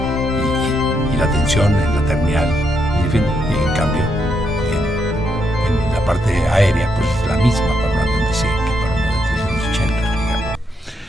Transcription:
0.00 0.90 C2 medium
0.00 0.90 C3 loud
0.00 0.15 E4 medium
0.16 0.28 C5 medium
0.29 0.41 E5 medium
0.42 0.54 C5 medium
0.54 0.66 G5 medium
0.68 0.79 E5 medium
0.79 0.91 C5 medium
0.93 2.97 D1 loud
0.93 2.97 D2 medium
1.05 1.18 D4 medium
1.19 1.31 A4 medium
1.33 1.45 F5 loud
1.46 1.57 D5 medium
1.59 1.70 F5 medium
1.72 1.84 A4 medium
1.85 1.97 F4 medium
1.98 2.10 A2 medium
2.12 2.23 D4 medium
2.24 2.36 A4 medium
2.38 2.49 F5 medium
2.50 2.62 D5 medium
2.63 2.75 F5 medium
2.75 2.87 A4 medium
2.90 3.01 F4 medium
3.02 4.03 D#1 medium
3.02 4.03 D#2 medium
3.15 3.27 C4 medium
3.28 3.40 A4 medium
3.41 3.53 D#5 medium
3.54 3.66 C5 medium
3.66 3.78 F#5 loud
3.80 3.92 D#5 medium
3.93 4.05 A4 medium
4.06 5.10 G#1 medium
4.06 5.10 G#2 medium
4.19 4.31 B3 medium
4.30 4.43 B4 medium
4.46 4.58 D5 medium
4.58 4.70 B4 medium
4.72 4.84 E5 medium
4.83 4.97 D5 medium
4.98 5.10 B4 medium
5.12 7.21 A1 medium
5.12 7.21 A2 medium
5.26 5.38 C4 medium
5.41 5.53 A4 medium
5.54 5.66 C5 medium
5.65 5.78 A4 medium
5.80 5.92 E5 loud
5.92 6.05 C5 medium
6.06 6.18 A4 medium
6.21 6.32 E3 medium
6.33 6.45 C4 medium
6.47 6.59 A4 medium
6.60 6.72 C5 medium
6.74 6.85 A4 medium
6.86 6.98 E5 medium
7.00 7.12 C5 medium
7.14 7.25 A4 medium
7.26 9.31 A1 medium
7.26 9.31 A2 medium
7.26 7.38 E5 medium
7.40 7.51 C6 loud
7.54 7.65 C4 medium
7.54 7.65 A5 medium
7.67 7.78 C6 medium
7.79 7.91 E5 medium
7.93 8.04 A5 medium
8.06 8.17 C6 medium
8.20 8.31 A5 medium
8.31 8.43 E3 medium
8.31 8.43 E5 medium
8.43 8.55 C6 medium
8.57 8.69 C4 medium
8.57 8.69 A5 medium
8.70 8.82 C6 medium
8.85 8.96 E5 medium
8.97 9.08 A5 medium
9.10 9.21 C6 medium
9.24 9.34 A5 medium
9.36 10.39 A1 medium
9.36 10.39 A2 medium
9.36 9.47 E5 medium
9.48 9.60 D6 loud
9.62 9.74 D4 medium
9.62 9.74 G#5 medium
9.76 9.87 D6 medium
9.90 10.00 E5 medium
10.02 10.13 G#5 medium
10.16 10.26 D6 medium
10.28 10.39 G#5 medium
10.41 10.55 A1 medium
10.41 10.55 A2 medium
10.41 10.52 E5 medium

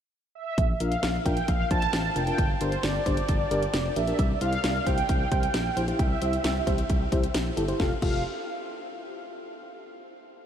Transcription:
0.35 0.82 E5 loud
0.58 0.74 A#1 loud
0.58 kick loud
0.58 closed hi-hat medium
0.80 0.96 A#1 medium
0.80 0.92 D4 medium
0.80 0.92 F4 medium
0.80 0.92 A#4 medium
0.80 1.22 F5 loud
0.80 closed hi-hat medium
0.92 closed hi-hat medium
1.03 1.19 A#1 loud
1.03 snare loud
1.03 closed hi-hat medium
1.25 1.41 A#1 loud
1.25 1.38 D4 medium
1.25 1.38 F4 medium
1.25 1.38 A#4 medium
1.25 1.49 G5 loud
1.25 kick medium
1.25 closed hi-hat medium
1.37 closed hi-hat soft
1.48 1.64 A#1 loud
1.48 1.69 F5 loud
1.48 kick medium
1.48 closed hi-hat medium
1.71 1.87 A#1 loud
1.71 1.83 D4 medium
1.71 1.83 F4 medium
1.71 1.83 C5 medium
1.71 2.17 A5 loud
1.71 kick medium
1.71 closed hi-hat medium
1.82 closed hi-hat medium
1.93 2.09 A1 medium
1.93 snare loud
1.93 closed hi-hat medium
2.16 2.32 F1 loud
2.16 2.22 D4 medium
2.16 2.22 F4 medium
2.16 2.22 A#4 medium
2.16 2.58 G5 loud
2.16 closed hi-hat medium
2.27 2.38 D4 medium
2.27 2.38 F4 medium
2.27 2.38 A#4 medium
2.27 closed hi-hat medium
2.38 2.54 G1 loud
2.38 kick loud
2.38 closed hi-hat medium
2.61 2.77 G1 loud
2.61 2.73 D4 medium
2.61 2.73 G4 medium
2.61 2.73 A#4 medium
2.61 2.82 C5 medium
2.61 closed hi-hat medium
2.72 closed hi-hat medium
2.83 2.99 G1 loud
2.83 4.00 D5 loud
2.83 snare loud
2.83 closed hi-hat medium
3.06 3.22 G1 loud
3.06 3.18 D4 medium
3.06 3.18 G4 medium
3.06 3.18 C5 medium
3.06 kick medium
3.06 closed hi-hat medium
3.17 closed hi-hat medium
3.29 3.45 G1 loud
3.29 kick medium
3.29 closed hi-hat medium
3.51 3.67 G1 loud
3.51 3.63 D4 medium
3.51 3.63 G4 medium
3.51 3.63 A#4 loud
3.51 closed hi-hat medium
3.63 closed hi-hat medium
3.74 3.89 F1 loud
3.74 snare loud
3.74 closed hi-hat medium
3.96 4.12 A#1 medium
3.96 4.02 D4 medium
3.96 4.02 G4 medium
3.96 4.02 A#4 medium
3.96 4.38 E5 loud
3.96 closed hi-hat medium
4.07 4.19 D4 medium
4.07 4.19 G4 medium
4.07 4.19 A#4 medium
4.07 closed hi-hat medium
4.19 4.35 C2 loud
4.19 kick loud
4.19 closed hi-hat medium
4.41 4.57 C2 loud
4.41 4.53 E4 medium
4.41 4.53 G4 medium
4.41 4.53 C5 medium
4.41 4.88 F5 loud
4.41 closed hi-hat medium
4.53 closed hi-hat medium
4.64 4.80 C2 loud
4.64 snare loud
4.64 closed hi-hat medium
4.86 5.02 C2 loud
4.86 4.99 E4 medium
4.86 4.98 G4 medium
4.86 4.99 C5 medium
4.86 5.08 G5 loud
4.86 kick medium
4.86 closed hi-hat medium
4.98 closed hi-hat soft
5.09 5.25 C2 loud
5.09 6.02 G5 loud
5.09 kick medium
5.09 closed hi-hat medium
5.32 5.47 C2 medium
5.32 5.44 E4 medium
5.32 5.44 G4 medium
5.32 5.44 C5 medium
5.32 kick medium
5.32 closed hi-hat medium
5.43 closed hi-hat medium
5.54 5.70 A#1 medium
5.54 snare loud
5.54 closed hi-hat medium
5.77 5.93 A#1 medium
5.77 5.83 E4 medium
5.77 5.83 G4 medium
5.77 5.83 C5 medium
5.77 closed hi-hat medium
5.88 6.00 E4 medium
5.88 6.00 G4 medium
5.88 6.00 C5 medium
5.88 closed hi-hat medium
5.99 6.15 C2 loud
5.99 7.31 E5 loud
5.99 kick loud
5.99 closed hi-hat medium
6.22 6.38 C2 loud
6.22 6.34 E4 medium
6.22 6.34 G4 medium
6.22 6.34 C5 medium
6.22 closed hi-hat medium
6.33 closed hi-hat medium
6.44 6.60 C2 loud
6.44 snare loud
6.44 closed hi-hat medium
6.67 6.83 C2 loud
6.67 6.79 E4 medium
6.67 6.79 G4 medium
6.67 6.79 C5 medium
6.67 kick medium
6.67 closed hi-hat medium
6.78 closed hi-hat medium
6.90 7.05 C2 loud
6.90 kick medium
6.90 closed hi-hat medium
7.12 7.28 C2 medium
7.12 7.24 E4 medium
7.12 7.24 G4 medium
7.12 7.24 C5 medium
7.12 kick medium
7.12 closed hi-hat medium
7.24 closed hi-hat medium
7.34 7.50 A#1 medium
7.34 snare loud
7.34 closed hi-hat medium
7.57 7.73 G1 loud
7.57 7.63 E4 medium
7.57 7.63 G4 medium
7.57 7.63 A4 medium
7.57 closed hi-hat medium
7.68 7.80 E4 medium
7.68 7.78 G4 medium
7.68 7.80 C5 medium
7.68 closed hi-hat medium
7.80 7.92 F1 loud
7.80 7.92 F4 medium
7.80 7.92 G4 medium
7.80 7.92 A4 medium
7.80 7.92 F5 medium
7.80 kick loud
7.80 snare medium
8.02 8.23 F1 loud
8.02 8.23 F4 medium
8.02 8.23 G4 medium
8.02 8.23 A4 medium
8.02 8.23 F5 medium
8.02 kick loud
8.02 crash medium

